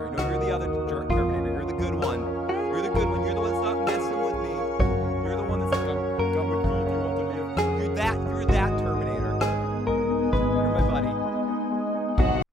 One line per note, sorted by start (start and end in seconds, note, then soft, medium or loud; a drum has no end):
0.00 0.14 D#2 medium
0.00 0.17 D#3 medium
0.00 0.41 A#3 soft
0.00 0.18 A#4 medium
0.00 8.45 A#4 medium
0.00 1.07 D#5 medium
0.00 1.07 F#5 medium
0.00 1.08 D#6 medium
0.17 0.64 C#2 medium
0.17 0.63 D#3 soft
0.17 1.10 F#4 medium
0.17 cross-stick medium
0.41 0.85 A#3 soft
0.64 1.07 D#2 medium
0.64 1.09 D#3 soft
0.64 floor tom soft
0.87 1.09 A#3 soft
1.08 1.75 F2 medium
1.08 1.55 F3 medium
1.08 2.49 F4 medium
1.08 4.75 F5 medium
1.08 4.75 G#5 medium
1.08 6.59 C#6 medium
1.08 kick medium
1.08 floor tom medium
1.34 1.78 C#4 soft
1.57 2.01 F3 soft
1.78 2.90 F2 medium
1.78 2.25 C#4 soft
1.78 floor tom medium
2.02 2.47 F3 soft
2.02 cross-stick medium
2.26 2.70 C#4 medium
2.49 2.93 F3 medium
2.49 2.96 G#4 medium
2.71 3.17 C#4 soft
2.94 4.29 F2 medium
2.94 3.40 F3 medium
2.94 3.88 A#4 medium
2.94 kick medium
2.94 floor tom medium
3.18 3.63 C#4 medium
3.42 3.86 F3 medium
3.65 4.09 C#4 soft
3.87 4.32 F3 medium
3.87 4.80 G#4 medium
3.87 cross-stick medium
4.11 4.56 C#4 soft
4.33 4.78 F3 soft
4.33 floor tom soft
4.58 4.79 C#4 soft
4.79 5.45 F#2 loud
4.79 8.45 F#4 medium
4.79 8.45 C#5 medium
4.79 5.71 C#5 medium
4.79 8.45 F#5 medium
4.79 kick medium
4.79 floor tom medium
5.03 5.47 C#4 soft
5.25 5.70 F#3 medium
5.48 6.14 F#2 medium
5.48 5.94 C#4 soft
5.48 floor tom medium
5.72 7.52 F#3 medium
5.72 6.19 C#5 medium
5.72 cross-stick loud
5.95 6.40 C#4 medium
6.18 6.61 F#2 medium
6.18 7.99 A#3 medium
6.18 7.58 A#4 medium
6.42 6.85 C#4 soft
6.64 7.53 F#2 medium
6.64 8.44 C#3 medium
6.64 12.14 D#6 medium
6.64 kick medium
6.64 floor tom medium
6.87 7.31 C#4 medium
7.33 7.78 C#4 medium
7.57 7.99 F2 medium
7.57 8.52 G#4 medium
7.57 cross-stick medium
7.80 8.24 C#4 soft
8.01 8.45 F#1 medium
8.01 8.47 F#3 soft
8.01 floor tom medium
8.26 8.48 C#4 medium
8.47 9.14 G#1 loud
8.47 8.93 G#3 medium
8.47 12.14 B3 medium
8.47 9.44 F#4 medium
8.47 12.14 D#5 medium
8.47 12.14 G#5 medium
8.47 kick medium
8.47 floor tom loud
8.72 9.16 D#4 medium
8.94 9.40 G#3 medium
9.17 10.29 G#1 medium
9.17 9.62 D#4 medium
9.17 floor tom medium
9.41 9.85 G#3 medium
9.41 9.86 G#4 medium
9.41 cross-stick loud
9.63 10.08 D#4 medium
9.87 10.32 G#3 medium
9.87 10.32 A#4 medium
9.87 floor tom medium
10.10 10.54 D#4 medium
10.33 11.21 G#1 medium
10.33 10.78 G#3 medium
10.33 11.68 B4 medium
10.33 kick medium
10.33 floor tom medium
10.56 11.01 D#4 medium
10.79 11.23 G#3 medium
10.79 kick medium
11.02 11.47 D#4 medium
11.25 11.70 G#3 medium
11.48 11.94 D#4 medium
11.72 12.16 G#3 soft
11.95 12.17 D#4 medium
12.18 12.43 B1 loud
12.18 12.43 F#3 medium
12.18 12.43 D#4 medium
12.18 12.43 F#4 medium
12.18 12.43 D#5 medium
12.18 12.43 F#5 medium
12.18 12.43 D#6 medium
12.18 kick loud
12.18 floor tom loud
12.18 crash medium